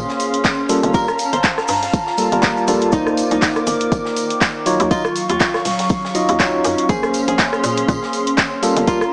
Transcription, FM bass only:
0.83 0.92 G1 loud
1.33 1.42 G1 medium
1.69 1.89 G2 medium
2.32 2.64 G1 loud
2.68 2.79 A#1 medium
2.93 3.27 C2 loud
3.31 3.40 C2 medium
3.67 3.87 G1 medium
3.92 4.03 G1 loud
4.80 4.89 D#2 loud
5.30 5.38 D#2 medium
5.66 5.86 D#1 medium
6.29 6.61 D#2 loud
6.65 6.76 F#2 medium
6.89 7.23 A#1 loud
7.28 7.37 A#1 medium
7.64 7.84 A#2 medium
7.88 8.00 A#2 loud
8.77 8.85 G1 loud

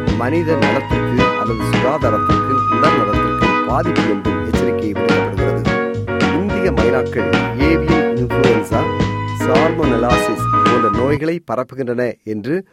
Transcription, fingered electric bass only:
0.07 0.87 G#1 medium
0.90 1.22 A#1 medium
1.47 1.57 B1 loud
1.60 1.81 A#1 medium
2.01 2.12 G#1 medium
2.17 2.30 F#1 medium
2.30 2.85 G#1 medium
2.85 3.07 A#1 medium
3.13 3.45 B1 medium
3.70 3.84 A#1 medium
3.84 4.05 G#1 medium
4.25 4.36 F#2 medium
4.40 4.50 E1 medium
4.53 4.95 F#1 medium
5.11 5.31 G#1 loud
5.37 5.69 A#1 medium
5.94 6.04 G#1 loud
6.08 6.18 F#1 medium
6.21 6.52 F#2 medium
6.64 6.74 C#2 medium
6.77 7.33 F#1 loud
7.33 7.54 A#1 loud
7.61 7.92 C#2 medium
8.17 8.27 B1 medium
8.30 8.51 A#1 medium
8.72 8.82 G#1 medium
8.85 8.96 F#1 medium
8.99 9.55 G#1 loud
9.55 9.76 A#1 loud
9.83 10.14 B1 medium
10.38 10.49 A#1 medium
10.93 11.04 F#2 medium
11.08 11.17 A#1 medium

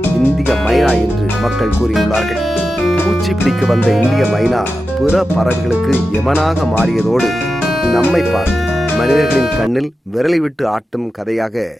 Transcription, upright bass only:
0.04 1.03 C#2 medium
1.09 1.68 G#1 medium
1.72 2.71 D2 medium
2.77 3.36 F2 medium
3.40 4.39 G#2 medium
4.45 5.05 D#2 medium
5.08 6.07 F2 medium
6.13 6.73 F2 medium
6.77 7.76 A#1 medium
7.83 8.42 F2 medium
8.46 9.45 D#2 medium
9.51 9.67 A#1 medium

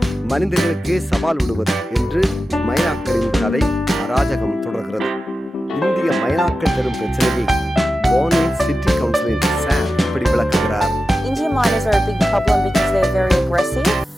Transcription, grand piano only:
0.00 0.26 B3 medium
2.53 3.09 D4 medium
3.07 3.35 C4 medium
3.34 3.63 A#3 medium
3.62 4.19 D4 medium
4.16 5.24 E4 medium
5.82 6.40 C5 medium
6.38 6.45 A5 medium
6.65 7.47 G5 medium
7.48 7.75 G5 loud
7.76 8.05 E5 loud
8.04 8.33 F#5 medium
8.32 8.61 E5 medium
8.60 8.89 D5 medium
8.87 9.16 C5 medium
9.14 10.29 D5 loud
10.25 10.83 C5 medium
10.81 11.10 A5 medium
11.09 11.92 G5 medium
11.94 12.22 G5 medium
12.21 12.47 E5 loud
12.48 12.77 F#5 medium
12.75 13.04 E5 loud
13.02 13.31 D5 medium
13.30 13.37 C5 medium
13.58 14.04 D5 loud

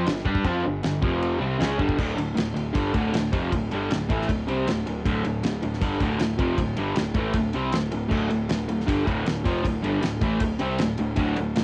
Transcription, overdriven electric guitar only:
0.07 0.22 G2 medium
0.07 0.22 D3 medium
0.26 0.44 G3 medium
0.26 0.45 D4 loud
0.26 0.45 G4 loud
0.44 0.63 F3 loud
0.44 0.64 C4 loud
0.44 0.64 F4 loud
0.63 0.79 G2 medium
0.63 0.79 D3 medium
0.84 0.99 G2 medium
0.84 0.99 D3 medium
1.02 1.39 F2 loud
1.02 1.38 C3 medium
1.02 1.41 F3 loud
1.39 1.59 C3 medium
1.39 1.58 G3 loud
1.39 1.59 C4 medium
1.59 1.78 C#3 medium
1.59 1.78 G#3 loud
1.59 1.79 C#4 loud
1.78 1.96 G2 medium
1.78 1.97 D3 medium
1.78 1.98 G3 loud
1.97 2.14 D2 medium
1.97 2.15 A2 medium
1.97 2.17 D3 loud
2.16 2.32 D2 medium
2.16 2.32 A2 medium
2.34 2.51 D2 medium
2.34 2.51 A2 medium
2.54 2.71 D2 medium
2.54 2.70 A2 medium
2.74 2.93 G2 loud
2.74 2.93 D3 loud
2.74 2.94 G3 loud
2.94 3.13 D2 medium
2.94 3.13 A2 loud
2.94 3.14 D3 loud
3.14 3.29 D2 medium
3.14 3.29 A2 medium
3.32 3.51 F2 medium
3.32 3.52 C3 medium
3.32 3.52 F3 loud
3.52 3.67 D2 medium
3.52 3.68 A2 medium
3.71 3.90 G2 medium
3.71 3.90 D3 medium
3.71 3.91 G3 medium
3.91 4.06 D2 medium
3.91 4.06 A2 medium
4.09 4.28 A2 medium
4.09 4.28 E3 loud
4.09 4.29 A3 loud
4.29 4.44 D2 medium
4.29 4.44 A2 medium
4.47 4.66 C3 medium
4.47 4.67 G3 loud
4.47 4.67 C4 loud
4.67 4.82 D2 medium
4.67 4.83 A2 medium
4.86 5.01 D2 medium
4.86 5.02 A2 medium
5.05 5.24 D2 loud
5.05 5.24 A2 medium
5.05 5.25 D3 loud
5.25 5.40 D2 medium
5.25 5.40 A2 medium
5.43 5.59 D2 medium
5.43 5.59 A2 medium
5.62 5.78 D2 medium
5.62 5.78 A2 medium
5.81 6.00 G2 medium
5.81 6.00 D3 loud
5.81 6.01 G3 loud
6.00 6.19 D2 medium
6.00 6.19 A2 loud
6.00 6.20 D3 loud
6.20 6.35 D2 medium
6.20 6.35 A2 medium
6.38 6.57 F2 medium
6.38 6.58 C3 medium
6.38 6.58 F3 medium
6.58 6.73 D2 medium
6.58 6.74 A2 medium
6.77 6.96 G2 medium
6.77 6.96 D3 medium
6.77 6.97 G3 medium
6.96 7.12 D2 medium
6.96 7.12 A2 medium
7.14 7.33 A2 medium
7.14 7.34 E3 loud
7.14 7.35 A3 loud
7.35 7.50 D2 medium
7.35 7.50 A2 medium
7.54 7.72 C3 medium
7.54 7.73 G3 medium
7.54 7.73 C4 loud
7.73 7.88 D2 medium
7.73 7.88 A2 medium
7.92 8.07 D2 medium
7.92 8.07 A2 medium
8.09 8.28 D2 loud
8.09 8.29 A2 medium
8.09 8.30 D3 loud
8.29 8.45 D2 medium
8.29 8.45 A2 medium
8.50 8.65 D2 medium
8.50 8.65 A2 medium
8.69 8.84 D2 medium
8.69 8.84 A2 medium
8.87 9.05 G2 loud
8.87 9.06 D3 loud
8.87 9.07 G3 loud
9.05 9.24 D2 medium
9.05 9.24 A2 medium
9.05 9.26 D3 medium
9.25 9.41 D2 medium
9.25 9.41 A2 medium
9.44 9.63 F2 medium
9.44 9.63 C3 medium
9.44 9.64 F3 loud
9.63 9.79 D2 medium
9.63 9.79 A2 medium
9.83 10.01 G2 medium
9.83 10.02 D3 medium
9.83 10.03 G3 medium
10.02 10.18 D2 medium
10.02 10.18 A2 medium
10.21 10.40 A2 medium
10.21 10.41 E3 medium
10.21 10.41 A3 medium
10.41 10.56 D2 medium
10.41 10.56 A2 medium
10.59 10.78 C3 medium
10.59 10.79 G3 medium
10.59 10.79 C4 medium
10.80 10.95 D2 medium
10.80 10.95 A2 medium
10.99 11.14 D2 medium
10.99 11.14 A2 medium
11.16 11.36 D2 loud
11.16 11.36 A2 loud
11.16 11.37 D3 loud
11.37 11.52 D2 medium
11.37 11.53 A2 medium
11.56 11.64 D2 medium
11.56 11.64 A2 medium

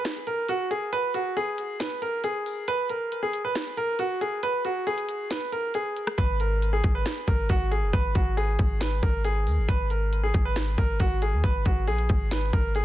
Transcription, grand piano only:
0.00 0.25 B4 medium
0.27 0.46 A#4 medium
0.49 0.67 F#4 medium
0.71 0.89 G#4 medium
0.93 1.11 B4 loud
1.14 1.33 F#4 medium
1.37 1.78 G#4 medium
1.80 1.99 B4 medium
2.02 2.21 A#4 medium
2.24 2.65 G#4 medium
2.68 2.86 B4 loud
2.90 3.21 A#4 medium
3.23 3.41 G#4 medium
3.45 3.75 B4 medium
3.77 3.96 A#4 medium
3.99 4.18 F#4 medium
4.21 4.40 G#4 medium
4.43 4.62 B4 loud
4.65 4.83 F#4 medium
4.87 5.28 G#4 medium
5.31 5.49 B4 medium
5.52 5.71 A#4 medium
5.75 6.16 G#4 medium
6.18 6.36 B4 loud
6.40 6.71 A#4 medium
6.73 6.91 G#4 medium
6.95 7.26 B4 medium
7.28 7.46 A#4 medium
7.50 7.68 F#4 medium
7.71 7.90 G#4 medium
7.93 8.12 B4 loud
8.15 8.34 F#4 medium
8.37 8.78 G#4 medium
8.80 8.99 B4 medium
9.03 9.21 A#4 medium
9.25 9.66 G#4 medium
9.69 9.87 B4 loud
9.91 10.21 A#4 medium
10.23 10.42 G#4 medium
10.45 10.76 B4 medium
10.78 10.97 A#4 medium
11.00 11.19 F#4 medium
11.22 11.40 G#4 medium
11.44 11.62 B4 loud
11.66 11.84 F#4 medium
11.88 12.29 G#4 medium
12.31 12.50 B4 medium
12.53 12.72 A#4 medium
12.75 12.84 G#4 medium

